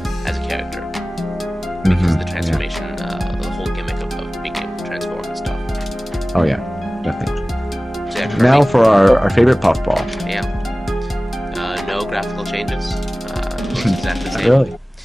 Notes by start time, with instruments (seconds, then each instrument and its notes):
0.05 808-style bass F1, grand piano F3, synth keys G#4, closed hi-hat, crash
0.27 808-style bass C2, grand piano G#3, soft synth lead F5, synth keys F5, closed hi-hat
0.50 grand piano C4, synth keys G5, closed hi-hat
0.72 grand piano F4, synth keys F4, closed hi-hat
0.95 synth keys G#3, grand piano G4, clap, closed hi-hat
1.18 synth keys F3, grand piano F3, soft synth lead D#5, closed hi-hat
1.40 grand piano G#3, synth keys G#4, closed hi-hat
1.63 grand piano C4, soft synth lead F5, synth keys F5, closed hi-hat
1.85 808-style bass F1, grand piano F3, synth keys G5, closed hi-hat
2.08 808-style bass F2, grand piano G#3, soft synth lead D#5, synth keys F5, closed hi-hat
2.30 grand piano C4, closed hi-hat
2.42 closed hi-hat
2.53 808-style bass F1, grand piano F4, synth keys F4, closed hi-hat
2.76 grand piano G3, synth keys G#3, clap, closed hi-hat
2.98 synth keys F3, grand piano F3, soft synth lead F5, closed hi-hat
3.10 closed hi-hat
3.21 808-style bass F1, grand piano G#3, synth keys G#5, closed hi-hat
3.33 808-style bass F1
3.43 grand piano C4, synth keys F5, soft synth lead G#5, closed hi-hat
3.66 808-style bass F1, grand piano F3, synth keys G#4, closed hi-hat
3.88 808-style bass F1, grand piano G#3, soft synth lead F5, synth keys F5, closed hi-hat
4.11 grand piano C4, synth keys G5, closed hi-hat
4.33 grand piano F4, synth keys F4, closed hi-hat
4.56 synth keys G#3, grand piano G4, clap, closed hi-hat
4.79 grand piano F3, synth keys F3, soft synth lead D#5, closed hi-hat
5.01 grand piano G#3, synth keys G#4, closed hi-hat
5.24 grand piano C4, synth keys F5, soft synth lead F5, closed hi-hat
5.46 808-style bass F1, grand piano F3, synth keys G5, closed hi-hat
5.69 808-style bass F1, grand piano G#3, soft synth lead D#5, synth keys F5, closed hi-hat
5.75 closed hi-hat
5.81 closed hi-hat
5.86 closed hi-hat
5.91 grand piano C4, closed hi-hat
5.99 closed hi-hat
6.06 closed hi-hat
6.14 808-style bass F1, grand piano F4, synth keys F4, closed hi-hat
6.21 closed hi-hat
6.29 closed hi-hat
6.36 grand piano G3, synth keys G#3
6.59 grand piano F3, synth keys F3, soft synth lead F5
6.82 grand piano G#3, synth keys G#5
7.04 grand piano C4, synth keys F5, soft synth lead G5
7.27 808-style bass F1, grand piano F3, synth keys G#4, closed hi-hat
7.49 808-style bass C2, grand piano G#3, soft synth lead F5, synth keys F5, closed hi-hat
7.72 grand piano C4, synth keys G5, closed hi-hat
7.94 grand piano F4, synth keys F4, closed hi-hat
8.17 synth keys G#3, grand piano G4, clap, closed hi-hat
8.39 synth keys F3, grand piano F3, soft synth lead D#5, closed hi-hat
8.62 grand piano G#3, synth keys G#4, closed hi-hat
8.85 grand piano C4, soft synth lead F5, synth keys F5, closed hi-hat
9.07 808-style bass F1, grand piano F3, synth keys G5, closed hi-hat
9.29 808-style bass F2, grand piano G#3, soft synth lead D#5, synth keys F5, closed hi-hat
9.52 grand piano C4, closed hi-hat
9.64 closed hi-hat
9.75 808-style bass F1, grand piano F4, synth keys F4, closed hi-hat
9.97 grand piano G3, synth keys G#3, clap, closed hi-hat
10.20 synth keys F3, grand piano F3, soft synth lead F5, closed hi-hat
10.32 closed hi-hat
10.42 808-style bass F1, grand piano G#3, synth keys G#5, closed hi-hat
10.54 808-style bass F1
10.65 grand piano C4, synth keys F5, soft synth lead G#5, closed hi-hat
10.88 808-style bass F1, grand piano F3, synth keys G#4, closed hi-hat
11.10 808-style bass F1, grand piano G#3, soft synth lead F5, synth keys F5, closed hi-hat
11.33 grand piano C4, synth keys G5, closed hi-hat
11.55 synth keys F4, grand piano F4, closed hi-hat
11.78 synth keys G#3, grand piano G4, clap, closed hi-hat
12.00 synth keys F3, grand piano F3, soft synth lead D#5, closed hi-hat
12.23 grand piano G#3, synth keys G#4, closed hi-hat
12.45 grand piano C4, synth keys F5, soft synth lead F5, closed hi-hat
12.68 808-style bass F1, grand piano F3, synth keys G5, closed hi-hat
12.91 808-style bass F1, grand piano G#3, soft synth lead D#5, synth keys F5, closed hi-hat
12.97 closed hi-hat
13.03 closed hi-hat
13.08 closed hi-hat
13.13 grand piano C4, closed hi-hat
13.21 closed hi-hat
13.28 closed hi-hat
13.36 808-style bass F1, grand piano F4, synth keys F4, closed hi-hat
13.43 closed hi-hat
13.51 closed hi-hat
13.58 grand piano G3, synth keys G#3, snare, closed hi-hat
13.64 snare
13.70 snare
13.76 snare
13.81 synth keys F3, grand piano F3, soft synth lead F5, snare, closed hi-hat
13.87 snare, closed hi-hat
13.93 snare, closed hi-hat
13.98 snare
14.03 808-style bass F1, grand piano G#3, synth keys G#5, snare, closed hi-hat
14.09 snare
14.15 snare
14.21 snare
14.26 grand piano C4, synth keys F5, soft synth lead G5, snare, open hi-hat
14.32 snare
14.38 snare
14.43 snare
14.49 grand piano F3, synth keys G#4
14.71 grand piano G#3, soft synth lead F5, synth keys F5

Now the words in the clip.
as a character because Mhm, of the yeah. transformation, uh, the whole gimmick of, of being able to transform and stuff. Oh yeah, definitely. So yeah, Now for our, our favorite puffball. yeah, uh, no graphical changes. Um, looks exactly the same. really.